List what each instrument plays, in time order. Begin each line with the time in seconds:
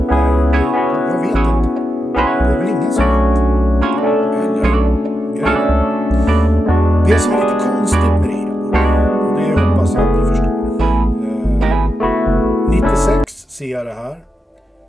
Already playing: tine electric piano B3 C#4 E4 B4
0.08 analog synth bass C#2, tine electric piano B3 C#4 E4 G#4
0.53 hollow-body jazz guitar B3 E4 G#4 C#5
0.74 tine electric piano B3 C#4 E4 F#4
0.94 muted hollow-body jazz guitar stroke
1.34 analog synth bass A1, hollow-body jazz guitar B3 E4 G#4 C#5
1.76 muted hollow-body jazz guitar stroke
2.14 analog synth bass B1, tine electric piano B3 C#4 E4 B4, hollow-body jazz guitar B3 E4 G#4 C#5
2.40 analog synth bass B1
2.96 analog synth bass B1, tine electric piano A3 C#4 D4, hollow-body jazz guitar B3 F#4 A4
3.00 tine electric piano F#4, hollow-body jazz guitar D5
3.81 hollow-body jazz guitar A#3 F4 G#4 C#5
3.96 hollow-body jazz guitar B3 F#4 A4 D5
4.02 tine electric piano A3 C#4 D4
4.07 tine electric piano A4
4.22 muted hollow-body jazz guitar stroke
4.63 analog synth bass B1, hollow-body jazz guitar B3 F#4 A4 D5
5.05 muted hollow-body jazz guitar stroke
5.43 analog synth bass C#2, tine electric piano A3 C#4 D4, hollow-body jazz guitar B3 F#4 A4 D5
5.47 tine electric piano A4
5.69 analog synth bass C#2
6.10 analog synth bass B1
6.27 analog synth bass D#2, hollow-body jazz guitar B3 F#4 A4 D5
6.66 analog synth bass E2, tine electric piano G#3 B3 D4
6.70 tine electric piano F#4
7.10 hollow-body jazz guitar B3 F#4 G#4 D5
7.31 tine electric piano G#3 B3 D4 G4
7.41 tine electric piano G#4
7.51 muted hollow-body jazz guitar stroke
7.92 analog synth bass E2, hollow-body jazz guitar B3 F#4 G#4 D5
8.33 muted hollow-body jazz guitar stroke
8.71 analog synth bass C#2, tine electric piano G3 B3 D4 F#4, hollow-body jazz guitar B3 F#4 G#4
8.76 tine electric piano G#3, hollow-body jazz guitar D5
9.56 analog synth bass F2, hollow-body jazz guitar B3 F#4 G#4 D5
9.95 analog synth bass F#1, tine electric piano G#3 B3 E4
9.99 tine electric piano A3 G#4
10.62 analog synth bass A1
10.79 analog synth bass A1, hollow-body jazz guitar A3 E4 G#4 B4
11.44 analog synth bass G#1
11.61 hollow-body jazz guitar A3 E4 G#4 B4
12.00 analog synth bass F#1, tine electric piano A3 B3 E4 F#4
12.27 analog synth bass F#1
12.44 analog synth bass A1
12.68 analog synth bass A1
12.82 analog synth bass F#1, tine electric piano C#4 D4 E4
12.86 tine electric piano A4